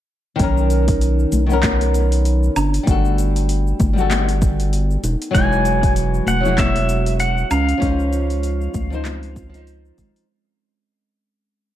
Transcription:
0.36 1.26 B1 medium
0.36 1.44 D#3 medium
0.36 kick loud
0.36 open hi-hat medium
0.40 0.69 A#3 medium
0.40 1.46 C#4 medium
0.40 1.48 A#4 medium
0.40 shaker soft
0.57 shaker soft
0.70 open hi-hat soft
0.70 shaker medium
0.88 kick loud
0.88 open hi-hat soft
0.88 shaker soft
1.01 open hi-hat soft
1.01 shaker soft
1.19 shaker soft
1.32 2.50 B1 medium
1.32 open hi-hat soft
1.32 high conga medium
1.32 shaker medium
1.46 2.53 D#3 medium
1.46 2.54 B3 medium
1.46 low conga medium
1.46 shaker soft
1.51 2.55 C#4 medium
1.51 2.56 A#4 medium
1.63 1.92 B3 medium
1.63 kick medium
1.63 clap medium
1.63 open hi-hat medium
1.63 high conga medium
1.63 shaker soft
1.81 open hi-hat soft
1.81 shaker soft
1.94 open hi-hat soft
1.94 shaker medium
2.12 open hi-hat soft
2.12 shaker soft
2.25 open hi-hat soft
2.25 shaker soft
2.43 shaker soft
2.56 2.79 G1 medium
2.56 2.86 D4 medium
2.56 open hi-hat soft
2.56 low woodblock medium
2.56 shaker medium
2.74 open hi-hat soft
2.74 shaker soft
2.83 3.73 G1 medium
2.83 3.91 G3 medium
2.83 2.88 B3 medium
2.83 kick loud
2.87 3.17 A3 medium
2.87 3.94 F#4 medium
2.87 3.95 A4 medium
2.87 open hi-hat medium
2.87 shaker soft
3.05 shaker soft
3.18 open hi-hat soft
3.18 shaker medium
3.36 open hi-hat soft
3.36 shaker soft
3.49 open hi-hat soft
3.49 shaker soft
3.67 shaker soft
3.80 4.97 G1 medium
3.80 kick loud
3.80 open hi-hat soft
3.80 high conga medium
3.80 shaker medium
3.93 5.00 G3 medium
3.93 3.98 B3 medium
3.93 low conga medium
3.98 5.02 F#4 medium
3.98 5.03 A4 medium
3.98 shaker soft
4.10 4.39 B3 medium
4.10 clap medium
4.10 open hi-hat medium
4.10 high conga medium
4.10 shaker soft
4.29 open hi-hat soft
4.29 shaker soft
4.42 kick loud
4.42 open hi-hat soft
4.42 shaker medium
4.60 open hi-hat soft
4.60 shaker soft
4.73 open hi-hat medium
4.73 shaker soft
4.91 shaker soft
5.04 5.16 E1 medium
5.04 5.33 D#4 medium
5.04 open hi-hat soft
5.04 shaker medium
5.22 open hi-hat soft
5.22 shaker soft
5.31 6.21 E1 medium
5.31 6.39 F#3 medium
5.31 5.64 G#3 medium
5.31 6.40 D#4 medium
5.31 5.92 G#5 loud
5.31 kick loud
5.31 open hi-hat medium
5.35 6.41 E3 medium
5.35 6.43 G#4 medium
5.35 shaker soft
5.52 shaker soft
5.65 open hi-hat soft
5.65 shaker medium
5.83 kick loud
5.83 open hi-hat soft
5.83 shaker soft
5.96 open hi-hat soft
5.96 shaker soft
6.14 shaker soft
6.26 7.44 E1 medium
6.26 6.56 F#5 loud
6.26 open hi-hat soft
6.26 high conga medium
6.26 shaker medium
6.40 7.47 F#3 medium
6.40 7.48 F#4 medium
6.45 7.50 E4 medium
6.45 7.51 G#4 medium
6.45 low conga medium
6.45 shaker soft
6.58 6.86 B3 medium
6.58 7.20 E5 loud
6.58 kick loud
6.58 clap medium
6.58 open hi-hat medium
6.58 high conga medium
6.58 shaker soft
6.76 open hi-hat soft
6.76 shaker soft
6.89 open hi-hat soft
6.89 shaker medium
7.06 open hi-hat soft
7.06 shaker soft
7.20 7.49 F#5 loud
7.20 open hi-hat soft
7.20 shaker soft
7.38 shaker soft
7.51 7.74 C#2 medium
7.51 7.80 C#4 medium
7.51 9.63 F5 medium
7.51 open hi-hat soft
7.51 low woodblock medium
7.51 shaker medium
7.69 open hi-hat soft
7.69 shaker soft
7.78 8.86 F3 medium
7.78 8.87 C#4 medium
7.82 8.68 C#2 loud
7.82 8.11 G#3 medium
7.82 8.88 D#4 medium
7.82 8.90 C5 medium
7.82 kick loud
7.82 open hi-hat medium
7.82 shaker soft
8.00 shaker soft
8.13 open hi-hat soft
8.13 shaker medium
8.30 open hi-hat soft
8.30 shaker soft
8.43 open hi-hat soft
8.43 shaker soft
8.61 shaker soft
8.74 9.92 C#2 medium
8.74 kick loud
8.74 open hi-hat soft
8.74 high conga medium
8.74 shaker medium
8.90 9.48 F3 medium
8.90 9.51 D#4 medium
8.90 9.52 C5 medium
8.90 low conga medium
8.90 shaker soft
9.05 9.34 C4 medium
9.05 clap medium
9.05 open hi-hat medium
9.05 high conga medium
9.05 shaker soft
9.23 open hi-hat soft
9.23 shaker soft
9.36 kick loud
9.36 open hi-hat soft
9.36 shaker medium
9.49 10.24 F3 loud
9.54 10.26 D#4 medium
9.54 10.28 C5 loud
9.54 open hi-hat soft
9.54 shaker soft
9.67 open hi-hat soft
9.67 shaker soft
9.85 shaker soft
9.98 10.10 G#1 medium
9.98 10.26 G#3 medium
9.98 kick medium
9.98 open hi-hat soft
9.98 shaker medium
10.16 open hi-hat soft
10.16 shaker soft

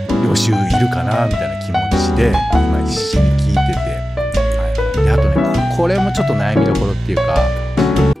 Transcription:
0.09 0.69 A2 medium
0.09 0.47 G3 medium
0.09 0.47 B3 medium
0.09 0.47 C#4 medium
0.09 0.47 E4 medium
0.09 ride medium
0.53 0.71 G5 medium
0.70 1.29 B2 medium
0.70 1.12 F#5 medium
0.70 hi-hat pedal medium
0.70 ride medium
1.11 1.31 D#5 medium
1.11 ride soft
1.31 1.90 G2 medium
1.31 1.73 E5 medium
1.31 ride medium
1.74 1.92 F#5 loud
1.91 2.12 E2 medium
1.91 2.29 G3 medium
1.91 2.29 B3 medium
1.91 2.29 C#4 medium
1.91 2.29 F#4 medium
1.91 2.33 G5 medium
1.91 snare soft
1.91 hi-hat pedal medium
1.91 ride medium
2.12 2.32 C#2 medium
2.33 2.51 A1 medium
2.33 2.52 G#5 loud
2.33 kick medium
2.33 ride soft
2.50 2.91 D2 medium
2.50 2.90 F#3 medium
2.50 2.90 A3 medium
2.50 2.90 B3 medium
2.50 2.90 E4 medium
2.50 2.55 F5 medium
2.50 ride medium
2.55 2.94 F#5 medium
2.94 3.14 A4 medium
2.94 muted upright bass stroke soft
3.12 3.72 C#2 medium
3.12 3.55 D5 medium
3.12 hi-hat pedal medium
3.12 ride medium
3.54 3.74 F#5 medium
3.54 ride soft
3.73 4.32 B1 medium
3.73 4.15 E5 medium
3.73 ride medium
4.17 4.35 D5 medium
4.34 4.92 A1 medium
4.34 4.76 C#5 medium
4.34 hi-hat pedal medium
4.34 ride medium
4.75 4.95 B4 medium
4.75 ride soft
4.94 5.33 C#2 medium
4.94 5.15 A4 medium
4.94 ride medium
5.18 5.36 C#5 medium
5.35 5.53 E3 medium
5.35 5.53 G3 medium
5.35 5.53 B3 medium
5.35 5.53 C#4 medium
5.35 5.56 E5 medium
5.54 6.13 B1 loud
5.54 5.97 G5 medium
5.54 hi-hat pedal medium
5.54 ride medium
5.95 6.16 F#5 medium
5.95 ride medium
6.15 6.74 F#1 medium
6.15 6.56 E5 medium
6.15 ride medium
6.55 6.73 E3 medium
6.55 6.73 F#3 medium
6.55 6.73 A#3 medium
6.55 6.73 C#4 medium
6.55 6.68 C#5 medium
6.75 7.34 A#1 medium
6.75 hi-hat pedal medium
6.75 ride medium
7.16 7.35 C#5 loud
7.16 ride soft
7.36 7.94 B1 medium
7.36 7.76 D5 loud
7.36 ride medium
7.77 8.13 D3 medium
7.77 8.13 F#3 medium
7.77 8.13 A3 medium
7.77 8.13 C#4 medium
7.77 7.96 F#4 medium
7.77 snare medium
7.77 ride soft
7.96 8.13 C#2 loud
7.96 8.13 A4 medium
7.96 hi-hat pedal medium
7.96 ride medium

